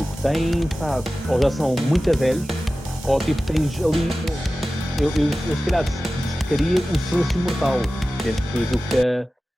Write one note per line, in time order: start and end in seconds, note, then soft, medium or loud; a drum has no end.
0.00 0.11 G1 medium
0.17 0.29 G1 medium
0.17 open hi-hat medium
0.35 0.47 G1 medium
0.35 snare loud
0.35 open hi-hat medium
0.52 0.65 G1 medium
0.52 kick medium
0.52 open hi-hat medium
0.62 kick medium
0.71 0.83 G1 loud
0.71 kick loud
0.71 open hi-hat medium
0.89 1.00 G1 medium
0.89 open hi-hat medium
1.06 1.18 G1 medium
1.06 snare loud
1.06 open hi-hat medium
1.24 1.36 E2 medium
1.24 open hi-hat medium
1.42 1.65 D2 medium
1.42 kick loud
1.42 open hi-hat medium
1.60 open hi-hat soft
1.77 1.89 D3 medium
1.77 snare loud
1.77 open hi-hat medium
1.95 2.07 D2 medium
1.95 kick medium
1.95 open hi-hat medium
2.04 kick medium
2.13 2.25 D2 medium
2.13 kick loud
2.13 open hi-hat medium
2.31 2.42 D2 medium
2.31 open hi-hat medium
2.49 2.61 E2 medium
2.49 snare loud
2.49 open hi-hat medium
2.67 2.78 F1 medium
2.67 kick loud
2.67 open hi-hat medium
2.85 2.96 F1 medium
2.85 open hi-hat medium
3.03 3.15 F1 medium
3.03 open hi-hat medium
3.20 3.32 F1 medium
3.20 snare loud
3.20 open hi-hat medium
3.38 3.49 F1 medium
3.38 kick medium
3.38 open hi-hat medium
3.48 kick medium
3.56 3.68 E1 medium
3.56 kick loud
3.56 open hi-hat medium
3.74 3.86 E1 medium
3.74 open hi-hat medium
3.92 4.03 E1 medium
3.92 snare medium
4.10 4.21 E2 medium
4.10 snare medium
4.27 4.43 F1 medium
4.27 kick medium
4.27 crash medium
4.45 4.60 F1 medium
4.45 kick medium
4.45 crash medium
4.63 4.78 F1 medium
4.63 snare loud
4.63 crash medium
4.80 4.96 F1 medium
4.80 crash medium
4.98 5.14 F1 medium
4.98 kick loud
4.98 crash medium
5.15 5.31 F1 medium
5.15 kick medium
5.15 crash medium
5.32 5.49 F1 medium
5.32 snare loud
5.32 crash medium
5.51 5.67 D2 medium
5.51 crash medium
5.69 5.85 F1 loud
5.69 kick loud
5.69 crash medium
5.86 6.02 F1 medium
5.86 kick medium
5.86 crash medium
6.05 6.21 F1 medium
6.05 snare loud
6.05 crash medium
6.23 6.38 F1 medium
6.23 crash medium
6.41 6.56 F1 medium
6.41 kick loud
6.41 crash medium
6.58 6.74 F1 medium
6.58 kick medium
6.58 crash medium
6.76 6.92 F1 loud
6.76 snare loud
6.76 crash medium
6.95 7.10 C2 medium
6.95 kick loud
6.95 crash loud
7.12 7.27 C2 loud
7.12 crash medium
7.30 7.45 C2 medium
7.30 kick medium
7.30 crash medium
7.48 7.63 C2 loud
7.48 snare loud
7.48 crash medium
7.66 7.81 C2 medium
7.66 crash medium
7.84 7.99 C2 medium
7.84 kick loud
7.84 crash medium
8.02 8.17 C2 medium
8.02 kick medium
8.02 crash medium
8.20 8.35 F1 medium
8.20 snare loud
8.20 crash medium
8.38 8.53 G1 medium
8.38 kick loud
8.38 crash medium
8.56 8.71 G1 medium
8.56 crash medium
8.73 8.88 G1 medium
8.73 kick medium
8.73 crash medium
8.91 9.03 G1 loud
8.91 snare loud
8.91 crash loud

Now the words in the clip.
O que tem, pá, ou já são muito velhos, ou tipo tens ali eu, eu, eu se calhar destacaria o Silêncio Mortal, dentro de tudo aquilo que a,